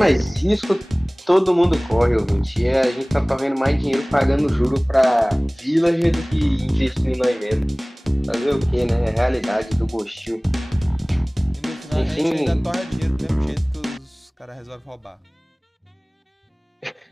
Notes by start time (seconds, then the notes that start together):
Already playing: B3 D4 F4
0.08 F#1, kick, closed hi-hat
0.26 closed hi-hat
0.36 kick, closed hi-hat
0.54 muted fretless electric bass stroke, closed hi-hat
0.63 snare, closed hi-hat
0.81 muted fretless electric bass stroke, closed hi-hat
0.91 E1, kick, closed hi-hat
1.09 closed hi-hat
1.18 closed hi-hat
1.37 closed hi-hat
1.46 muted fretless electric bass stroke, closed hi-hat
1.64 F#1, kick, closed hi-hat
1.73 snare, closed hi-hat
1.91 F#1, kick, closed hi-hat
2.01 E1, kick, closed hi-hat
2.19 D#1, closed hi-hat
2.29 E1, kick, closed hi-hat
2.46 closed hi-hat
2.56 F#1, kick, closed hi-hat
2.74 closed hi-hat
2.83 snare, closed hi-hat
3.01 closed hi-hat
3.11 A1, kick, closed hi-hat
3.29 closed hi-hat
3.39 closed hi-hat
3.57 closed hi-hat
3.66 B1, kick, closed hi-hat
3.84 closed hi-hat
3.93 snare, closed hi-hat
4.11 B1, closed hi-hat
4.21 C2, kick, closed hi-hat
4.39 C#2, closed hi-hat
4.48 D2, kick, closed hi-hat
4.66 closed hi-hat
4.76 kick, closed hi-hat
4.94 muted fretless electric bass stroke, closed hi-hat
5.04 snare, closed hi-hat
5.21 muted fretless electric bass stroke, closed hi-hat
5.31 C#2, kick, closed hi-hat
5.49 closed hi-hat
5.59 closed hi-hat
5.77 closed hi-hat
5.86 muted fretless electric bass stroke, closed hi-hat
6.04 D2, kick, closed hi-hat
6.14 snare, closed hi-hat
6.32 D2, kick, closed hi-hat
6.41 A1, kick, closed hi-hat
6.59 G#1, closed hi-hat
6.69 A1, kick, closed hi-hat
6.87 closed hi-hat
6.97 B1, kick, closed hi-hat
7.14 closed hi-hat
7.24 snare, closed hi-hat
7.41 closed hi-hat
7.51 C#2, kick, closed hi-hat
7.69 closed hi-hat
7.79 snare, closed hi-hat
7.97 closed hi-hat
8.06 C#2, kick, closed hi-hat
8.24 closed hi-hat
8.34 snare, closed hi-hat
8.52 A1, closed hi-hat
8.61 E1, kick, closed hi-hat
8.79 F1, closed hi-hat
8.89 F#1, kick, closed hi-hat
9.07 closed hi-hat
9.17 kick, closed hi-hat
9.34 muted fretless electric bass stroke, closed hi-hat
9.44 snare, closed hi-hat
9.61 muted fretless electric bass stroke, closed hi-hat
9.71 E1, kick, closed hi-hat
9.89 closed hi-hat
9.99 closed hi-hat
10.17 closed hi-hat
10.26 muted fretless electric bass stroke, closed hi-hat
10.44 F#1, kick, closed hi-hat
10.54 snare, closed hi-hat
10.72 F#1, kick, closed hi-hat
10.81 E1, kick, closed hi-hat
10.99 D#1, closed hi-hat
11.09 E1, kick, closed hi-hat
11.27 closed hi-hat
11.37 F#1, kick, closed hi-hat
11.54 closed hi-hat
11.64 snare, closed hi-hat
11.82 closed hi-hat
11.92 A1, kick, closed hi-hat
12.09 closed hi-hat
12.19 closed hi-hat
12.37 closed hi-hat
12.47 B1, kick, closed hi-hat
12.65 closed hi-hat
12.74 snare, closed hi-hat
12.92 B1, closed hi-hat
13.02 C2, kick, closed hi-hat
13.19 C#2, closed hi-hat
13.29 D2, kick, closed hi-hat
13.47 closed hi-hat
13.57 kick, closed hi-hat
13.74 muted fretless electric bass stroke, closed hi-hat
13.84 snare, closed hi-hat